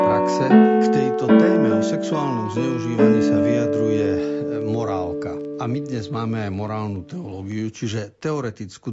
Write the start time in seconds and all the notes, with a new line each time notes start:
Already playing: F#3 B3 D4
0.50 A3 F#4
1.28 G3 A3 E4
1.70 G3
2.12 F#3
2.56 E3
2.98 D3 A3 D4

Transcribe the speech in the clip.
praxe k tejto téme o sexuálnom zneužívaní sa vyjadruje e, morálka. A my dnes máme aj morálnu teológiu, čiže teoretickú